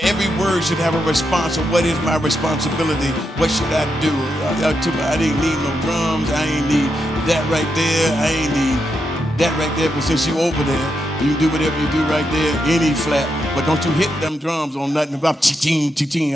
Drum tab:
CC |--------|--------|x-------|--------|
RD |xxxxxxxx|xxxxxxxx|-xxxxxxx|xxxxxxxx|
SD |o-o-o-o-|o-o-o-o-|o-o-o-o-|o-o-o-o-|
BD |o----o-o|o----o-o|o----o-o|o---o---|

CC |x------x|--------|x------x|--------|
RD |-xxxxxx-|-xxxxxxx|-xxxxxx-|-xxxxxxx|
SD |o-o-o-o-|o-o-o-o-|o-o-o-o-|o-o-o-o-|
BD |o----o-o|o----o-o|o----o-o|o---o---|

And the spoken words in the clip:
Every word should have a response of what is my responsibility? What should I do? I didn't need no drums. I ain't need that right there. I ain't need that right there. But since you over there, you can do whatever you do right there, any flat. But don't you hit them drums on nothing about ching ching.